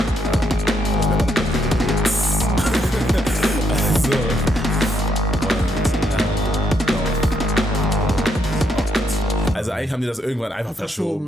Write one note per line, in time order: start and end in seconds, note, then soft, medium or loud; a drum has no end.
0.00 0.32 G#1 loud
0.00 9.55 D#3 medium
0.00 9.55 G#3 medium
0.00 3.07 G#4 medium
0.07 kick loud
0.07 snare medium
0.07 shaker medium
0.16 closed hi-hat medium
0.16 open hi-hat medium
0.25 snare soft
0.25 shaker soft
0.33 1.18 G#1 loud
0.33 kick loud
0.33 closed hi-hat medium
0.33 shaker soft
0.42 snare soft
0.42 closed hi-hat soft
0.51 kick medium
0.51 snare soft
0.51 closed hi-hat medium
0.59 shaker medium
0.67 snare loud
0.67 closed hi-hat medium
0.67 closed hi-hat loud
0.67 shaker medium
0.77 snare soft
0.85 open hi-hat medium
0.94 snare soft
0.94 closed hi-hat soft
1.02 closed hi-hat medium
1.02 closed hi-hat loud
1.02 shaker medium
1.11 closed hi-hat soft
1.19 kick loud
1.19 closed hi-hat medium
1.28 snare soft
1.28 closed hi-hat soft
1.28 shaker medium
1.37 1.87 D#1 loud
1.37 snare loud
1.37 closed hi-hat loud
1.45 snare medium
1.45 shaker medium
1.54 snare soft
1.54 snare loud
1.54 closed hi-hat medium
1.54 open hi-hat medium
1.63 snare medium
1.63 closed hi-hat medium
1.63 shaker soft
1.71 kick loud
1.71 snare loud
1.71 closed hi-hat loud
1.71 closed hi-hat medium
1.71 shaker medium
1.80 snare loud
1.80 snare medium
1.80 closed hi-hat soft
1.80 closed hi-hat medium
1.80 shaker soft
1.89 2.39 G#1 medium
1.89 snare medium
1.89 snare soft
1.89 closed hi-hat medium
1.97 snare soft
1.97 shaker medium
2.06 snare loud
2.06 closed hi-hat loud
2.06 closed hi-hat medium
2.06 shaker medium
2.14 snare loud
2.14 closed hi-hat medium
2.23 snare medium
2.23 open hi-hat medium
2.31 closed hi-hat medium
2.31 closed hi-hat soft
2.40 2.56 A#1 loud
2.40 closed hi-hat loud
2.40 closed hi-hat medium
2.40 shaker medium
2.49 closed hi-hat soft
2.49 shaker soft
2.57 3.08 B1 loud
2.57 kick medium
2.57 closed hi-hat medium
2.66 snare soft
2.66 closed hi-hat soft
2.66 shaker medium
2.75 snare loud
2.75 closed hi-hat loud
2.75 closed hi-hat medium
2.83 kick loud
2.83 snare loud
2.83 closed hi-hat medium
2.83 shaker medium
2.92 snare loud
2.92 closed hi-hat medium
2.92 open hi-hat medium
3.01 snare soft
3.01 shaker soft
3.09 3.94 G#1 loud
3.09 9.55 A#4 medium
3.09 8.59 D#5 medium
3.09 kick loud
3.09 closed hi-hat medium
3.09 closed hi-hat loud
3.09 shaker soft
3.17 snare medium
3.17 closed hi-hat soft
3.27 kick medium
3.27 snare soft
3.27 closed hi-hat medium
3.35 shaker medium
3.44 snare loud
3.44 closed hi-hat loud
3.44 closed hi-hat medium
3.44 shaker medium
3.52 snare soft
3.61 open hi-hat medium
3.69 snare soft
3.69 closed hi-hat soft
3.78 closed hi-hat loud
3.78 closed hi-hat medium
3.78 shaker medium
3.87 closed hi-hat soft
3.95 kick loud
3.95 closed hi-hat medium
4.04 snare medium
4.04 closed hi-hat soft
4.04 shaker medium
4.13 4.63 D#1 loud
4.13 snare loud
4.13 closed hi-hat loud
4.13 closed hi-hat medium
4.21 snare medium
4.21 shaker soft
4.30 snare soft
4.30 closed hi-hat medium
4.30 open hi-hat medium
4.38 closed hi-hat soft
4.38 shaker soft
4.47 kick loud
4.47 closed hi-hat medium
4.47 shaker soft
4.56 snare medium
4.56 closed hi-hat soft
4.64 5.49 G#1 loud
4.64 snare soft
4.64 closed hi-hat medium
4.73 shaker medium
4.81 snare loud
4.81 closed hi-hat medium
4.81 shaker soft
4.90 snare medium
4.99 closed hi-hat medium
4.99 open hi-hat medium
5.07 snare medium
5.07 closed hi-hat soft
5.16 closed hi-hat medium
5.16 shaker soft
5.25 closed hi-hat soft
5.33 kick medium
5.33 closed hi-hat medium
5.42 snare medium
5.42 closed hi-hat soft
5.42 shaker medium
5.50 5.84 G#1 loud
5.50 snare loud
5.50 closed hi-hat loud
5.50 closed hi-hat medium
5.59 kick loud
5.59 snare soft
5.59 shaker soft
5.68 closed hi-hat medium
5.68 open hi-hat medium
5.77 snare soft
5.77 shaker soft
5.85 6.70 G#1 loud
5.85 kick loud
5.85 closed hi-hat loud
5.85 closed hi-hat medium
5.85 shaker soft
5.94 snare soft
5.94 closed hi-hat soft
6.02 kick medium
6.02 snare soft
6.02 closed hi-hat medium
6.11 shaker medium
6.20 snare loud
6.20 closed hi-hat medium
6.20 shaker soft
6.28 snare soft
6.36 open hi-hat medium
6.46 snare medium
6.46 closed hi-hat soft
6.54 closed hi-hat medium
6.54 shaker soft
6.63 closed hi-hat soft
6.71 kick loud
6.71 closed hi-hat medium
6.80 snare soft
6.80 closed hi-hat soft
6.80 shaker medium
6.88 7.39 D#1 loud
6.88 snare loud
6.88 closed hi-hat medium
6.97 snare medium
6.97 shaker soft
7.05 snare soft
7.05 closed hi-hat medium
7.05 open hi-hat medium
7.15 closed hi-hat soft
7.15 shaker soft
7.23 kick loud
7.23 closed hi-hat loud
7.23 closed hi-hat medium
7.23 shaker medium
7.32 snare soft
7.32 closed hi-hat soft
7.32 shaker soft
7.40 8.00 G#1 loud
7.40 snare soft
7.40 closed hi-hat medium
7.49 shaker medium
7.57 snare loud
7.57 closed hi-hat medium
7.57 shaker soft
7.66 snare medium
7.75 closed hi-hat medium
7.75 open hi-hat medium
7.83 snare soft
7.83 closed hi-hat soft
7.92 closed hi-hat medium
7.92 shaker soft
8.00 8.25 G1 loud
8.00 closed hi-hat soft
8.09 kick medium
8.09 closed hi-hat medium
8.17 snare soft
8.17 closed hi-hat soft
8.17 shaker medium
8.26 snare loud
8.26 closed hi-hat medium
8.35 kick loud
8.35 snare soft
8.35 shaker soft
8.44 8.60 G#1 loud
8.44 closed hi-hat medium
8.44 open hi-hat medium
8.53 snare soft
8.53 shaker soft
8.61 9.46 G#1 loud
8.61 9.55 G#4 medium
8.61 kick loud
8.61 closed hi-hat medium
8.61 shaker medium
8.69 snare soft
8.69 closed hi-hat soft
8.78 kick medium
8.78 snare soft
8.78 closed hi-hat medium
8.87 shaker medium
8.95 snare loud
8.95 closed hi-hat medium
8.95 shaker medium
9.04 snare soft
9.12 open hi-hat medium
9.21 snare soft
9.21 closed hi-hat soft
9.30 closed hi-hat medium
9.30 shaker soft
9.39 closed hi-hat soft
9.47 kick loud
9.47 closed hi-hat medium